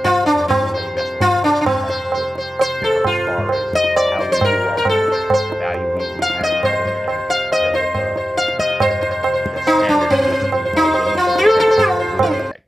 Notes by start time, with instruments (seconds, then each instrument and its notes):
Already playing: tanpura C2 F2 C3
0.04 sitar F4, tabla tin, tabla ge
0.26 sitar D4, tabla te
0.33 tanpura F2
0.48 sitar C4, tabla na, tabla ge
0.74 sitar C5
0.85 tanpura C3
0.97 sitar C5
1.20 sitar F4, tabla tin, tabla ge
1.36 tanpura C3
1.44 sitar D4, tabla te
1.61 sitar D4
1.66 tanpura F2, sitar C4, tabla na, tabla ge
1.89 sitar C5, tabla te
2.12 sitar C5, tabla na
2.19 tanpura C3
2.35 sitar C5, tabla te
2.59 sitar C5, tabla na
2.67 tanpura C3
2.82 sitar A4, tabla ke
3.04 sitar F4, tabla na, tabla ge
3.17 tanpura C2
3.27 tabla te
3.38 tabla ge
3.49 sitar C5, tabla na
3.68 tanpura F2
3.73 sitar D#5, tabla ke
3.84 tabla te
3.96 sitar D5, tabla na
4.17 tanpura C3, sitar C5, tabla te
4.32 sitar C5
4.41 sitar A#4, tabla na, tabla ge
4.64 tanpura C3, tabla te
4.77 sitar A#4
4.85 tabla na, tabla ge
4.89 sitar A4
5.08 sitar C5, tabla te
5.16 tanpura C2
5.30 sitar C5, tabla na, tabla ge
5.52 tabla te
5.65 tanpura F2
5.74 tabla na
5.97 sitar C5, tabla te
6.15 tanpura C3
6.19 sitar F5, tabla te
6.30 tabla te
6.41 sitar D#5, tabla ke
6.52 tabla te
6.63 tanpura C3, sitar C5, tabla na, tabla ge
6.85 sitar C5, tabla ge
7.08 tanpura C2, sitar C5, tabla na
7.29 sitar F5, tabla te
7.52 sitar D#5, tabla na
7.58 tanpura F2
7.74 sitar C5, tabla te
7.95 sitar C5, tabla na, tabla ge
8.06 tanpura C3
8.16 sitar C5, tabla te
8.37 sitar F5, tabla te
8.48 tanpura C3, tabla te
8.59 sitar D#5, tabla ke
8.70 tabla te
8.80 tanpura F2, sitar C5, tabla na, tabla ge
8.90 sitar C5
9.01 sitar C5, tabla te
9.11 sitar C5
9.23 sitar C5, tabla na
9.28 tanpura C3
9.34 sitar C5
9.46 tabla ke
9.56 sitar C5, tabla te
9.67 sitar D#4, tabla na
9.74 tanpura C3
9.78 sitar C5
9.89 sitar D4, tabla ke
10.01 sitar C5
10.10 sitar C4, tabla na, tabla ge
10.21 tanpura C2, sitar C5
10.31 sitar C5, tabla te
10.42 sitar C5, tabla ge
10.52 sitar C5, tabla na
10.65 tanpura F2, sitar C5
10.73 sitar D#4, tabla ke
10.84 sitar C5, tabla te
10.94 sitar C5, tabla na
11.06 sitar C5
11.12 tanpura C3, tabla te
11.17 sitar F4
11.27 sitar C5
11.36 sitar A4, tabla te
11.46 sitar C5, tabla te
11.57 tanpura C3, sitar A4, tabla ke
11.68 sitar C5, tabla te
11.78 sitar F4, tabla na, tabla ge
12.00 sitar C5
12.05 tanpura C2
12.19 sitar C4, tabla na, tabla ge
12.31 sitar C5
12.39 tabla te